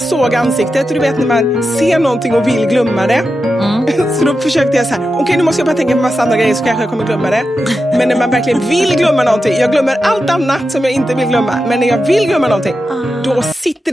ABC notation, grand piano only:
X:1
M:4/4
L:1/8
Q:1/4=159
K:Cphr
V:1 name="Grand piano"
[C,Cc] [E,EG] [C,Cc] [E,E_G]2 [^D,^D^F] [=B,,=B,=B]2 | [B,,B,B]2 [D,DF]2 [B,,B,B] [D,DF]2 [B,,B,B]- | [B,,B,B] [D,DE] [B,,B,B] [E,E_G]2 [E,EG] [C,Cc]2 | [D,Dd]2 [F,FA]2 [D,Dd] [F,FA]2 [C,Cc]- |
[C,Cc] [E,EF] [C,Cc] [E,EF]2 [E,EF] [C,Cc]2 | [D,Dd]2 [F,FA]2 [D,Dd] [F,FA]2 [D,Dd]- | [D,Dd] [G,GB] [D,Dd] [G,GB]2 [G,GB] [D,Dd]2 | [C,Cc]2 [E,EF]2 [C,Cc] [C,Cc]2 [D,Dd]- |
[D,Dd] [_F,_FA] [D,Dd] [F,F_G]2 [D,Dd]2 [E,Ee] |]